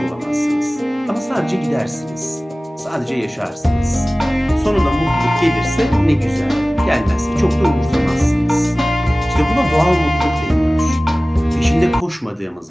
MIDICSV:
0, 0, Header, 1, 6, 480
1, 0, Start_track
1, 0, Tempo, 571429
1, 1142, Time_signature, 4, 2, 24, 8
1, 10084, End_track
2, 0, Start_track
2, 0, Title_t, "Celesta"
2, 0, Program_c, 0, 8
2, 3064, Note_on_c, 0, 77, 75
2, 3236, Control_c, 0, 64, 127
2, 3291, Note_off_c, 0, 77, 0
2, 4016, Note_on_c, 0, 84, 101
2, 4156, Note_off_c, 0, 84, 0
2, 4746, Note_on_c, 0, 77, 79
2, 4972, Note_off_c, 0, 77, 0
2, 4992, Control_c, 0, 64, 0
2, 5163, Control_c, 0, 64, 127
2, 5708, Note_on_c, 0, 84, 97
2, 5842, Note_off_c, 0, 84, 0
2, 6429, Note_on_c, 0, 77, 68
2, 6653, Note_off_c, 0, 77, 0
2, 6913, Control_c, 0, 64, 0
2, 7071, Control_c, 0, 64, 127
2, 7381, Note_on_c, 0, 84, 103
2, 7518, Note_off_c, 0, 84, 0
2, 8106, Note_on_c, 0, 77, 74
2, 8332, Note_off_c, 0, 77, 0
2, 8833, Control_c, 0, 64, 0
2, 9000, Control_c, 0, 64, 127
2, 9061, Note_on_c, 0, 84, 102
2, 9198, Note_off_c, 0, 84, 0
2, 9779, Note_on_c, 0, 77, 83
2, 10009, Note_off_c, 0, 77, 0
2, 10024, Note_on_c, 0, 84, 98
2, 10084, Note_off_c, 0, 84, 0
2, 10084, End_track
3, 0, Start_track
3, 0, Title_t, "Steel-string acoustic guitar"
3, 0, Program_c, 1, 25
3, 0, Note_on_c, 1, 46, 71
3, 0, Note_on_c, 1, 58, 53
3, 0, Note_on_c, 1, 62, 57
3, 0, Note_on_c, 1, 68, 61
3, 175, Note_off_c, 1, 62, 0
3, 185, Note_on_c, 1, 62, 48
3, 412, Note_off_c, 1, 68, 0
3, 422, Note_on_c, 1, 68, 64
3, 661, Note_off_c, 1, 58, 0
3, 664, Note_on_c, 1, 58, 58
3, 896, Note_off_c, 1, 62, 0
3, 906, Note_on_c, 1, 62, 53
3, 1143, Note_on_c, 1, 51, 73
3, 1144, Note_off_c, 1, 46, 0
3, 1190, Note_off_c, 1, 68, 0
3, 1192, Note_off_c, 1, 62, 0
3, 1381, Note_off_c, 1, 58, 0
3, 1384, Note_on_c, 1, 58, 50
3, 1623, Note_on_c, 1, 63, 61
3, 1864, Note_on_c, 1, 67, 60
3, 2099, Note_off_c, 1, 63, 0
3, 2103, Note_on_c, 1, 63, 55
3, 2335, Note_off_c, 1, 67, 0
3, 2345, Note_on_c, 1, 67, 64
3, 2575, Note_off_c, 1, 58, 0
3, 2585, Note_on_c, 1, 58, 60
3, 2823, Note_off_c, 1, 63, 0
3, 2826, Note_on_c, 1, 63, 54
3, 3061, Note_on_c, 1, 53, 77
3, 3087, Note_off_c, 1, 51, 0
3, 3112, Note_off_c, 1, 58, 0
3, 3112, Note_off_c, 1, 67, 0
3, 3303, Note_on_c, 1, 60, 53
3, 3540, Note_off_c, 1, 63, 0
3, 3543, Note_on_c, 1, 63, 65
3, 3785, Note_on_c, 1, 68, 67
3, 4013, Note_off_c, 1, 60, 0
3, 4023, Note_on_c, 1, 60, 65
3, 4252, Note_off_c, 1, 63, 0
3, 4262, Note_on_c, 1, 63, 64
3, 4491, Note_off_c, 1, 68, 0
3, 4501, Note_on_c, 1, 68, 75
3, 4731, Note_off_c, 1, 60, 0
3, 4741, Note_on_c, 1, 60, 66
3, 4979, Note_on_c, 1, 43, 83
3, 5005, Note_off_c, 1, 53, 0
3, 5029, Note_off_c, 1, 68, 0
3, 5030, Note_off_c, 1, 60, 0
3, 5030, Note_off_c, 1, 63, 0
3, 5220, Note_on_c, 1, 58, 54
3, 5465, Note_on_c, 1, 62, 69
3, 5706, Note_on_c, 1, 67, 68
3, 5944, Note_on_c, 1, 53, 66
3, 6177, Note_off_c, 1, 62, 0
3, 6180, Note_on_c, 1, 62, 66
3, 6411, Note_off_c, 1, 67, 0
3, 6421, Note_on_c, 1, 67, 69
3, 6661, Note_off_c, 1, 58, 0
3, 6664, Note_on_c, 1, 58, 65
3, 6898, Note_off_c, 1, 43, 0
3, 6902, Note_on_c, 1, 46, 85
3, 6950, Note_off_c, 1, 67, 0
3, 7137, Note_off_c, 1, 58, 0
3, 7141, Note_on_c, 1, 58, 56
3, 7377, Note_off_c, 1, 62, 0
3, 7380, Note_on_c, 1, 62, 64
3, 7620, Note_on_c, 1, 68, 72
3, 7860, Note_off_c, 1, 53, 0
3, 7863, Note_on_c, 1, 53, 69
3, 8090, Note_off_c, 1, 62, 0
3, 8100, Note_on_c, 1, 62, 69
3, 8330, Note_off_c, 1, 68, 0
3, 8340, Note_on_c, 1, 68, 71
3, 8579, Note_off_c, 1, 58, 0
3, 8582, Note_on_c, 1, 58, 63
3, 8818, Note_on_c, 1, 51, 84
3, 8822, Note_off_c, 1, 46, 0
3, 8869, Note_off_c, 1, 62, 0
3, 8869, Note_off_c, 1, 68, 0
3, 9056, Note_off_c, 1, 58, 0
3, 9060, Note_on_c, 1, 58, 56
3, 9300, Note_on_c, 1, 63, 62
3, 9325, Note_off_c, 1, 53, 0
3, 9539, Note_on_c, 1, 67, 65
3, 9780, Note_on_c, 1, 53, 65
3, 10016, Note_off_c, 1, 63, 0
3, 10019, Note_on_c, 1, 63, 62
3, 10084, Note_off_c, 1, 51, 0
3, 10084, Note_off_c, 1, 53, 0
3, 10084, Note_off_c, 1, 58, 0
3, 10084, Note_off_c, 1, 63, 0
3, 10084, Note_off_c, 1, 67, 0
3, 10084, End_track
4, 0, Start_track
4, 0, Title_t, "Cello"
4, 0, Program_c, 2, 42
4, 182, Note_on_c, 2, 62, 93
4, 628, Note_off_c, 2, 62, 0
4, 668, Note_on_c, 2, 60, 86
4, 907, Note_on_c, 2, 58, 95
4, 920, Note_off_c, 2, 60, 0
4, 1865, Note_off_c, 2, 58, 0
4, 3063, Note_on_c, 2, 58, 95
4, 3309, Note_on_c, 2, 56, 92
4, 3321, Note_off_c, 2, 58, 0
4, 3532, Note_on_c, 2, 60, 112
4, 3544, Note_off_c, 2, 56, 0
4, 3772, Note_on_c, 2, 63, 100
4, 3785, Note_off_c, 2, 60, 0
4, 4009, Note_off_c, 2, 63, 0
4, 4014, Note_on_c, 2, 65, 111
4, 4944, Note_off_c, 2, 65, 0
4, 4981, Note_on_c, 2, 62, 97
4, 5205, Note_off_c, 2, 62, 0
4, 5220, Note_on_c, 2, 60, 93
4, 5457, Note_on_c, 2, 62, 106
4, 5469, Note_off_c, 2, 60, 0
4, 5684, Note_off_c, 2, 62, 0
4, 5689, Note_on_c, 2, 58, 87
4, 5918, Note_off_c, 2, 58, 0
4, 5932, Note_on_c, 2, 58, 106
4, 6623, Note_off_c, 2, 58, 0
4, 6654, Note_on_c, 2, 60, 108
4, 6885, Note_on_c, 2, 62, 107
4, 6898, Note_off_c, 2, 60, 0
4, 7129, Note_off_c, 2, 62, 0
4, 7134, Note_on_c, 2, 62, 92
4, 7361, Note_off_c, 2, 62, 0
4, 7381, Note_on_c, 2, 65, 113
4, 7605, Note_off_c, 2, 65, 0
4, 7617, Note_on_c, 2, 65, 113
4, 8823, Note_on_c, 2, 63, 104
4, 8836, Note_off_c, 2, 65, 0
4, 9133, Note_off_c, 2, 63, 0
4, 9138, Note_on_c, 2, 60, 83
4, 9211, Note_off_c, 2, 60, 0
4, 9296, Note_on_c, 2, 58, 114
4, 10084, Note_off_c, 2, 58, 0
4, 10084, End_track
5, 0, Start_track
5, 0, Title_t, "Upright bass"
5, 0, Program_c, 3, 32
5, 3065, Note_on_c, 3, 29, 91
5, 4196, Note_off_c, 3, 29, 0
5, 4259, Note_on_c, 3, 34, 79
5, 4913, Note_off_c, 3, 34, 0
5, 4974, Note_on_c, 3, 31, 97
5, 6110, Note_off_c, 3, 31, 0
5, 6179, Note_on_c, 3, 38, 99
5, 6593, Note_off_c, 3, 38, 0
5, 6656, Note_on_c, 3, 29, 91
5, 6814, Note_off_c, 3, 29, 0
5, 6898, Note_on_c, 3, 34, 97
5, 8032, Note_off_c, 3, 34, 0
5, 8102, Note_on_c, 3, 38, 74
5, 8755, Note_off_c, 3, 38, 0
5, 8818, Note_on_c, 3, 39, 102
5, 9953, Note_off_c, 3, 39, 0
5, 10022, Note_on_c, 3, 34, 78
5, 10084, Note_off_c, 3, 34, 0
5, 10084, End_track
6, 0, Start_track
6, 0, Title_t, "Drums"
6, 61, Note_on_c, 9, 69, 34
6, 145, Note_off_c, 9, 69, 0
6, 178, Note_on_c, 9, 69, 49
6, 262, Note_off_c, 9, 69, 0
6, 301, Note_on_c, 9, 69, 42
6, 385, Note_off_c, 9, 69, 0
6, 417, Note_on_c, 9, 69, 66
6, 501, Note_off_c, 9, 69, 0
6, 539, Note_on_c, 9, 69, 48
6, 623, Note_off_c, 9, 69, 0
6, 659, Note_on_c, 9, 69, 46
6, 743, Note_off_c, 9, 69, 0
6, 896, Note_on_c, 9, 69, 34
6, 973, Note_off_c, 9, 69, 0
6, 973, Note_on_c, 9, 69, 48
6, 1020, Note_off_c, 9, 69, 0
6, 1020, Note_on_c, 9, 69, 38
6, 1058, Note_off_c, 9, 69, 0
6, 1058, Note_on_c, 9, 69, 55
6, 1138, Note_off_c, 9, 69, 0
6, 1138, Note_on_c, 9, 69, 52
6, 1222, Note_off_c, 9, 69, 0
6, 1257, Note_on_c, 9, 69, 41
6, 1341, Note_off_c, 9, 69, 0
6, 1374, Note_on_c, 9, 69, 76
6, 1458, Note_off_c, 9, 69, 0
6, 1502, Note_on_c, 9, 69, 47
6, 1586, Note_off_c, 9, 69, 0
6, 1614, Note_on_c, 9, 69, 53
6, 1698, Note_off_c, 9, 69, 0
6, 1741, Note_on_c, 9, 69, 38
6, 1825, Note_off_c, 9, 69, 0
6, 1859, Note_on_c, 9, 69, 65
6, 1943, Note_off_c, 9, 69, 0
6, 1984, Note_on_c, 9, 69, 41
6, 2068, Note_off_c, 9, 69, 0
6, 2099, Note_on_c, 9, 69, 41
6, 2183, Note_off_c, 9, 69, 0
6, 2218, Note_on_c, 9, 69, 35
6, 2302, Note_off_c, 9, 69, 0
6, 2339, Note_on_c, 9, 69, 65
6, 2368, Note_off_c, 9, 69, 0
6, 2368, Note_on_c, 9, 69, 57
6, 2398, Note_off_c, 9, 69, 0
6, 2398, Note_on_c, 9, 69, 40
6, 2429, Note_off_c, 9, 69, 0
6, 2429, Note_on_c, 9, 69, 37
6, 2460, Note_off_c, 9, 69, 0
6, 2460, Note_on_c, 9, 69, 45
6, 2493, Note_off_c, 9, 69, 0
6, 2493, Note_on_c, 9, 69, 28
6, 2520, Note_off_c, 9, 69, 0
6, 2520, Note_on_c, 9, 69, 23
6, 2554, Note_off_c, 9, 69, 0
6, 2554, Note_on_c, 9, 69, 18
6, 2583, Note_off_c, 9, 69, 0
6, 2583, Note_on_c, 9, 69, 52
6, 2667, Note_off_c, 9, 69, 0
6, 2706, Note_on_c, 9, 69, 43
6, 2790, Note_off_c, 9, 69, 0
6, 2821, Note_on_c, 9, 69, 30
6, 2859, Note_off_c, 9, 69, 0
6, 2859, Note_on_c, 9, 69, 39
6, 2902, Note_off_c, 9, 69, 0
6, 2902, Note_on_c, 9, 69, 53
6, 2951, Note_off_c, 9, 69, 0
6, 2951, Note_on_c, 9, 69, 41
6, 3035, Note_off_c, 9, 69, 0
6, 3059, Note_on_c, 9, 69, 61
6, 3061, Note_on_c, 9, 42, 56
6, 3063, Note_on_c, 9, 36, 126
6, 3143, Note_off_c, 9, 69, 0
6, 3145, Note_off_c, 9, 42, 0
6, 3147, Note_off_c, 9, 36, 0
6, 3304, Note_on_c, 9, 69, 82
6, 3388, Note_off_c, 9, 69, 0
6, 3417, Note_on_c, 9, 42, 68
6, 3422, Note_on_c, 9, 69, 54
6, 3501, Note_off_c, 9, 42, 0
6, 3506, Note_off_c, 9, 69, 0
6, 3530, Note_on_c, 9, 77, 68
6, 3535, Note_on_c, 9, 38, 77
6, 3535, Note_on_c, 9, 69, 51
6, 3537, Note_on_c, 9, 42, 63
6, 3614, Note_off_c, 9, 77, 0
6, 3619, Note_off_c, 9, 38, 0
6, 3619, Note_off_c, 9, 69, 0
6, 3621, Note_off_c, 9, 42, 0
6, 3774, Note_on_c, 9, 69, 80
6, 3775, Note_on_c, 9, 36, 93
6, 3858, Note_off_c, 9, 69, 0
6, 3859, Note_off_c, 9, 36, 0
6, 3897, Note_on_c, 9, 69, 45
6, 3903, Note_on_c, 9, 42, 73
6, 3981, Note_off_c, 9, 69, 0
6, 3987, Note_off_c, 9, 42, 0
6, 4018, Note_on_c, 9, 36, 111
6, 4019, Note_on_c, 9, 42, 53
6, 4026, Note_on_c, 9, 69, 53
6, 4102, Note_off_c, 9, 36, 0
6, 4103, Note_off_c, 9, 42, 0
6, 4110, Note_off_c, 9, 69, 0
6, 4137, Note_on_c, 9, 69, 50
6, 4221, Note_off_c, 9, 69, 0
6, 4258, Note_on_c, 9, 77, 33
6, 4263, Note_on_c, 9, 69, 73
6, 4288, Note_off_c, 9, 77, 0
6, 4288, Note_on_c, 9, 77, 37
6, 4318, Note_off_c, 9, 77, 0
6, 4318, Note_on_c, 9, 77, 43
6, 4344, Note_off_c, 9, 77, 0
6, 4344, Note_on_c, 9, 77, 46
6, 4347, Note_off_c, 9, 69, 0
6, 4369, Note_on_c, 9, 42, 76
6, 4370, Note_on_c, 9, 69, 52
6, 4374, Note_off_c, 9, 77, 0
6, 4374, Note_on_c, 9, 77, 53
6, 4405, Note_off_c, 9, 77, 0
6, 4405, Note_on_c, 9, 77, 57
6, 4431, Note_off_c, 9, 77, 0
6, 4431, Note_on_c, 9, 77, 64
6, 4453, Note_off_c, 9, 42, 0
6, 4454, Note_off_c, 9, 69, 0
6, 4464, Note_off_c, 9, 77, 0
6, 4464, Note_on_c, 9, 77, 72
6, 4498, Note_on_c, 9, 69, 55
6, 4500, Note_on_c, 9, 42, 58
6, 4548, Note_off_c, 9, 77, 0
6, 4582, Note_off_c, 9, 69, 0
6, 4584, Note_off_c, 9, 42, 0
6, 4740, Note_on_c, 9, 69, 93
6, 4824, Note_off_c, 9, 69, 0
6, 4856, Note_on_c, 9, 38, 64
6, 4859, Note_on_c, 9, 42, 66
6, 4861, Note_on_c, 9, 69, 47
6, 4940, Note_off_c, 9, 38, 0
6, 4943, Note_off_c, 9, 42, 0
6, 4945, Note_off_c, 9, 69, 0
6, 4972, Note_on_c, 9, 36, 127
6, 4977, Note_on_c, 9, 69, 54
6, 4977, Note_on_c, 9, 77, 73
6, 4981, Note_on_c, 9, 42, 54
6, 5056, Note_off_c, 9, 36, 0
6, 5061, Note_off_c, 9, 69, 0
6, 5061, Note_off_c, 9, 77, 0
6, 5065, Note_off_c, 9, 42, 0
6, 5220, Note_on_c, 9, 69, 87
6, 5304, Note_off_c, 9, 69, 0
6, 5337, Note_on_c, 9, 42, 63
6, 5339, Note_on_c, 9, 69, 46
6, 5421, Note_off_c, 9, 42, 0
6, 5423, Note_off_c, 9, 69, 0
6, 5459, Note_on_c, 9, 38, 77
6, 5462, Note_on_c, 9, 69, 61
6, 5464, Note_on_c, 9, 42, 62
6, 5543, Note_off_c, 9, 38, 0
6, 5546, Note_off_c, 9, 69, 0
6, 5548, Note_off_c, 9, 42, 0
6, 5695, Note_on_c, 9, 36, 101
6, 5698, Note_on_c, 9, 77, 61
6, 5703, Note_on_c, 9, 69, 80
6, 5779, Note_off_c, 9, 36, 0
6, 5782, Note_off_c, 9, 77, 0
6, 5787, Note_off_c, 9, 69, 0
6, 5823, Note_on_c, 9, 42, 69
6, 5828, Note_on_c, 9, 69, 45
6, 5907, Note_off_c, 9, 42, 0
6, 5912, Note_off_c, 9, 69, 0
6, 5935, Note_on_c, 9, 36, 115
6, 5943, Note_on_c, 9, 69, 56
6, 5944, Note_on_c, 9, 42, 57
6, 6019, Note_off_c, 9, 36, 0
6, 6027, Note_off_c, 9, 69, 0
6, 6028, Note_off_c, 9, 42, 0
6, 6059, Note_on_c, 9, 69, 45
6, 6143, Note_off_c, 9, 69, 0
6, 6185, Note_on_c, 9, 69, 78
6, 6269, Note_off_c, 9, 69, 0
6, 6304, Note_on_c, 9, 42, 79
6, 6305, Note_on_c, 9, 69, 59
6, 6388, Note_off_c, 9, 42, 0
6, 6389, Note_off_c, 9, 69, 0
6, 6422, Note_on_c, 9, 42, 62
6, 6422, Note_on_c, 9, 77, 73
6, 6428, Note_on_c, 9, 69, 55
6, 6506, Note_off_c, 9, 42, 0
6, 6506, Note_off_c, 9, 77, 0
6, 6512, Note_off_c, 9, 69, 0
6, 6655, Note_on_c, 9, 36, 68
6, 6656, Note_on_c, 9, 69, 87
6, 6662, Note_on_c, 9, 38, 79
6, 6739, Note_off_c, 9, 36, 0
6, 6740, Note_off_c, 9, 69, 0
6, 6746, Note_off_c, 9, 38, 0
6, 6780, Note_on_c, 9, 42, 56
6, 6781, Note_on_c, 9, 69, 47
6, 6799, Note_off_c, 9, 42, 0
6, 6799, Note_on_c, 9, 42, 47
6, 6818, Note_off_c, 9, 42, 0
6, 6818, Note_on_c, 9, 42, 37
6, 6837, Note_off_c, 9, 42, 0
6, 6837, Note_on_c, 9, 42, 31
6, 6856, Note_off_c, 9, 42, 0
6, 6856, Note_on_c, 9, 42, 26
6, 6865, Note_off_c, 9, 69, 0
6, 6878, Note_off_c, 9, 42, 0
6, 6878, Note_on_c, 9, 42, 20
6, 6892, Note_off_c, 9, 42, 0
6, 6892, Note_on_c, 9, 42, 55
6, 6897, Note_on_c, 9, 36, 127
6, 6900, Note_on_c, 9, 69, 58
6, 6976, Note_off_c, 9, 42, 0
6, 6981, Note_off_c, 9, 36, 0
6, 6984, Note_off_c, 9, 69, 0
6, 7135, Note_on_c, 9, 77, 64
6, 7139, Note_on_c, 9, 69, 95
6, 7219, Note_off_c, 9, 77, 0
6, 7223, Note_off_c, 9, 69, 0
6, 7256, Note_on_c, 9, 69, 52
6, 7258, Note_on_c, 9, 42, 72
6, 7340, Note_off_c, 9, 69, 0
6, 7342, Note_off_c, 9, 42, 0
6, 7378, Note_on_c, 9, 38, 79
6, 7382, Note_on_c, 9, 42, 60
6, 7389, Note_on_c, 9, 69, 57
6, 7462, Note_off_c, 9, 38, 0
6, 7466, Note_off_c, 9, 42, 0
6, 7473, Note_off_c, 9, 69, 0
6, 7616, Note_on_c, 9, 69, 94
6, 7618, Note_on_c, 9, 36, 104
6, 7700, Note_off_c, 9, 69, 0
6, 7702, Note_off_c, 9, 36, 0
6, 7737, Note_on_c, 9, 42, 66
6, 7740, Note_on_c, 9, 69, 47
6, 7821, Note_off_c, 9, 42, 0
6, 7824, Note_off_c, 9, 69, 0
6, 7856, Note_on_c, 9, 36, 113
6, 7859, Note_on_c, 9, 69, 56
6, 7859, Note_on_c, 9, 77, 65
6, 7861, Note_on_c, 9, 42, 59
6, 7940, Note_off_c, 9, 36, 0
6, 7943, Note_off_c, 9, 69, 0
6, 7943, Note_off_c, 9, 77, 0
6, 7945, Note_off_c, 9, 42, 0
6, 7975, Note_on_c, 9, 69, 53
6, 8059, Note_off_c, 9, 69, 0
6, 8100, Note_on_c, 9, 69, 43
6, 8138, Note_off_c, 9, 69, 0
6, 8138, Note_on_c, 9, 69, 56
6, 8178, Note_off_c, 9, 69, 0
6, 8178, Note_on_c, 9, 69, 72
6, 8216, Note_off_c, 9, 69, 0
6, 8216, Note_on_c, 9, 69, 57
6, 8225, Note_on_c, 9, 42, 69
6, 8300, Note_off_c, 9, 69, 0
6, 8309, Note_off_c, 9, 42, 0
6, 8334, Note_on_c, 9, 42, 52
6, 8336, Note_on_c, 9, 69, 57
6, 8418, Note_off_c, 9, 42, 0
6, 8420, Note_off_c, 9, 69, 0
6, 8570, Note_on_c, 9, 77, 73
6, 8574, Note_on_c, 9, 38, 79
6, 8577, Note_on_c, 9, 69, 86
6, 8654, Note_off_c, 9, 77, 0
6, 8658, Note_off_c, 9, 38, 0
6, 8661, Note_off_c, 9, 69, 0
6, 8696, Note_on_c, 9, 42, 56
6, 8699, Note_on_c, 9, 69, 48
6, 8780, Note_off_c, 9, 42, 0
6, 8783, Note_off_c, 9, 69, 0
6, 8815, Note_on_c, 9, 69, 60
6, 8816, Note_on_c, 9, 42, 50
6, 8818, Note_on_c, 9, 36, 127
6, 8899, Note_off_c, 9, 69, 0
6, 8900, Note_off_c, 9, 42, 0
6, 8902, Note_off_c, 9, 36, 0
6, 9063, Note_on_c, 9, 69, 77
6, 9147, Note_off_c, 9, 69, 0
6, 9173, Note_on_c, 9, 42, 72
6, 9180, Note_on_c, 9, 69, 57
6, 9257, Note_off_c, 9, 42, 0
6, 9264, Note_off_c, 9, 69, 0
6, 9297, Note_on_c, 9, 42, 53
6, 9297, Note_on_c, 9, 77, 79
6, 9303, Note_on_c, 9, 38, 78
6, 9307, Note_on_c, 9, 69, 56
6, 9381, Note_off_c, 9, 42, 0
6, 9381, Note_off_c, 9, 77, 0
6, 9387, Note_off_c, 9, 38, 0
6, 9391, Note_off_c, 9, 69, 0
6, 9538, Note_on_c, 9, 36, 99
6, 9547, Note_on_c, 9, 69, 81
6, 9622, Note_off_c, 9, 36, 0
6, 9631, Note_off_c, 9, 69, 0
6, 9663, Note_on_c, 9, 69, 52
6, 9665, Note_on_c, 9, 42, 68
6, 9747, Note_off_c, 9, 69, 0
6, 9749, Note_off_c, 9, 42, 0
6, 9782, Note_on_c, 9, 36, 109
6, 9782, Note_on_c, 9, 69, 57
6, 9784, Note_on_c, 9, 42, 52
6, 9866, Note_off_c, 9, 36, 0
6, 9866, Note_off_c, 9, 69, 0
6, 9868, Note_off_c, 9, 42, 0
6, 9902, Note_on_c, 9, 69, 46
6, 9986, Note_off_c, 9, 69, 0
6, 10024, Note_on_c, 9, 69, 78
6, 10025, Note_on_c, 9, 77, 78
6, 10084, Note_off_c, 9, 69, 0
6, 10084, Note_off_c, 9, 77, 0
6, 10084, End_track
0, 0, End_of_file